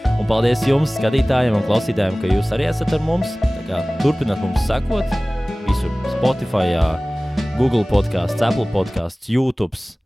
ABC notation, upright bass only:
X:1
M:4/4
L:1/8
Q:"Swing" 1/4=106
K:A
V:1 name="Upright bass" clef=bass
A,,,4 E,,4 | A,,,4 E,,4 | E,,,4 B,,,4 | D,,4 A,,,4 |]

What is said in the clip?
Un paldies jums, skatītājiem un klausītājiem, ka jūs arī esat ar mums. Turpiniet mums sekot visur, Spotify, Google podkāsts, Apple podkāsts, YouTube.